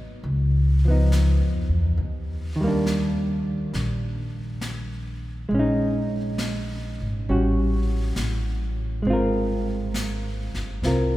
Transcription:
Already playing: F#3 B3 D#4
0.24 C#2, brush sweep
0.85 F3 B3
0.91 D#4
1.12 snare, hi-hat pedal
1.41 F2
1.69 E2
1.98 D#2, brush sweep
2.56 D#3
2.61 G3 A#3
2.68 D4
2.86 snare, hi-hat pedal
3.74 A#1, brush sweep, snare
4.61 snare, hi-hat pedal
5.49 A#1 G#3, brush sweep
5.55 C#4
5.59 D#4
6.38 snare, hi-hat pedal
7.01 G#1
7.27 A1 G3 C#4, brush sweep
7.31 F#4
8.16 A1, snare, hi-hat pedal
9.02 G#1 G#3, brush sweep
9.07 C4 F4
9.13 A#4
9.94 snare, hi-hat pedal
10.54 G1, snare
10.82 C2 C4 F4, brush sweep, snare
10.87 A#4

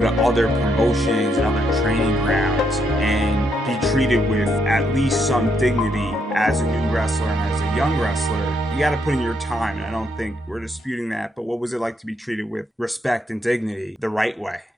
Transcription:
Already playing: A#1 C#3 A#3 C#4 F4 A#4 C5 C#5 D#5
0.17 C#4 F4 A#4 C#5
0.47 C#2 C#4 F4 A#4 D#5
0.77 C#4 F4 A#4 C#5
1.07 C#4 F4 A#4 C#5
1.37 C#2 C#3 D#4 F4 G#4 C#5
1.68 D#4 F4 G#4 A#4
1.83 G#1
1.97 D#4 F4 G#4 C#5
2.28 D#4 F4 G#4 C#5
2.58 D#4 F4 G#4 C5
2.89 C#2 D#4 F4 G#4 D#5
3.20 C5 G#5
3.52 C#5 A#5
3.67 C5 G#5
3.82 G#1 G#3 A#3 D#4 G#4 A#4 D#5
4.13 D#4 G#4 A#4 D#5
4.30 G1
4.45 D#4 G#4 A#4 F5
4.78 D#4 G#4 A#4 D#5
5.11 D#4 G#4 A#4 F5
5.44 G#1 D#4 G#4 A#4 D#5
5.78 D#5 C6
5.95 F5 C#6
6.13 C#5 A#5
6.30 C5 G#5
6.45 D#2 D#3 D#4 G4 A#4 A#5
6.50 D#5

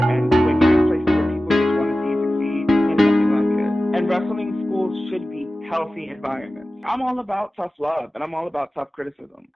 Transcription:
Already playing: B2 A#3 C#4 D#4 F#4
0.02 low woodblock
0.31 E2 G#3 B3 D#4 F#4, high agogo
0.61 E2 G#3 B3 D#4 F#4
1.07 E2 G#3 B3 D#4 F#4
1.50 G#3 C#4 E4 G#4
2.69 G#3 C#4 E4 G#4
2.98 G#3 B3 D#4 G#4

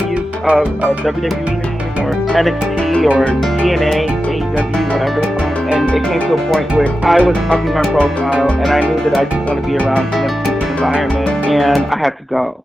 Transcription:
Already playing: A1
0.00 G3 G4 G5, high bongo, high conga, high timbale, low timbale, claves
0.16 E2, high bongo, high conga, high timbale
0.33 A3 A4 A5, high bongo, high conga, high timbale
0.48 G3 G4 G5, high bongo, high conga, high timbale, claves
0.65 D2, high bongo, low bongo, high conga, low timbale
0.81 D4 D5 D6, high bongo, high conga, high timbale
0.98 high bongo, high conga, high timbale, claves
1.14 F3 F4 F5, high conga
1.31 D3 D4 D5, high bongo, high conga, high timbale, low timbale
1.47 A1 F3 F4 F5, high bongo, low conga, high timbale, claves
1.64 high bongo, high conga, low conga
1.80 D3 D4 D5, high bongo, high conga, high timbale
1.96 A1, high bongo, low bongo, high conga, high timbale, low timbale, claves
2.12 G3 G4 G5, high bongo, high conga
2.27 E3 E4 E5, cowbell, high conga, low agogo
2.44 D4 D5, high conga
2.61 G3 G4 A4, cowbell, high conga, low agogo, claves
2.77 E2 E3 E4 E5, cowbell, high conga, low agogo
2.93 C4 C5, cowbell, high conga
3.10 G3 C4 G4 A4 C5, high conga, low agogo, claves
3.26 D2, cowbell, high conga, low agogo
3.43 D3 D4 F4 D5 F5, cowbell, high conga
3.59 cowbell, high conga, low agogo, claves
3.76 D3 D4 D5, high conga
3.91 cowbell, high conga, low agogo
4.08 A1 F3 F4 A4, high conga, low conga, low agogo, claves
4.24 cowbell, high conga
4.40 G1 F3 F4 A4, high conga
4.56 A1, cowbell, high conga, low agogo, claves
4.74 E3 E4 E5, cowbell, high conga, low agogo
4.89 E3 E4 E5, cowbell, high conga, low agogo
5.07 D4 D5, high conga
5.22 G3 G4 A4, cowbell, high conga, low agogo, claves
5.38 E2 E3 E4 E5, cowbell, high conga, low agogo
5.56 C4 C5, cowbell, high conga
5.72 G3 C4 G4 A4 C5, high conga, low agogo, claves
5.87 D2, cowbell, high conga, low agogo
6.04 D3 D4 F4 D5 F5, cowbell, high conga
6.21 cowbell, high conga, low agogo, claves
6.37 D3 D4 D5, high conga
6.53 cowbell, high conga, low agogo
6.70 A1 F3 F4 A4, high conga, low conga, low agogo, claves
6.86 cowbell, high conga, low conga
7.02 G1 F3 F4 A4, high conga, high timbale
7.19 A1, cowbell, high conga, high timbale, low agogo, claves
7.35 E3 E4 E5, cowbell, high conga, low timbale, low agogo
7.51 E3 E4 E5, cowbell, high conga, low agogo
7.67 D4 D5, high conga
7.83 G3 G4 A4, cowbell, high conga, low agogo, claves
8.00 E2 E3 E4 E5, cowbell, high conga, low agogo
8.16 C4 C5, cowbell, high conga
8.32 G3 C4 G4 A4 C5, high conga, low agogo, claves
8.49 D2, cowbell, high conga, low agogo
8.64 D3 D4 F4 D5 F5, cowbell, high conga
8.82 cowbell, high conga, low agogo, claves
8.97 D3 D4 D5, high conga
9.15 cowbell, high conga, low agogo
9.31 D2 F3 F4 A4, high conga, low conga, low agogo, claves
9.47 cowbell, high conga
9.63 B1 F3 F4 A4, high conga
9.79 A1, cowbell, high conga, low timbale, low agogo, claves
9.95 E3 E4 E5, cowbell, high conga, low agogo
10.12 E3 E4 E5, cowbell, high conga, low agogo
10.29 D4 D5, high conga
10.45 G3 G4 A4, cowbell, high conga, low agogo, claves
10.61 E2 E3 E4 E5, cowbell, high conga, low agogo
10.77 C4 C5, cowbell, high conga
10.93 G3 A3 G4 A4, high conga, low agogo, claves
11.10 D2, cowbell, high conga, low agogo
11.26 D3 D4 D5, cowbell, high conga
11.43 cowbell, high conga, low agogo, claves
11.59 D3 D4 D5, high conga
11.75 cowbell, high conga, low agogo

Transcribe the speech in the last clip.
use of a WWE name or NXT or TNA, AEW, whatever the fuck. And it came to a point where I was upping my profile and I knew that I didn't want to be around an abusive environment and I had to go.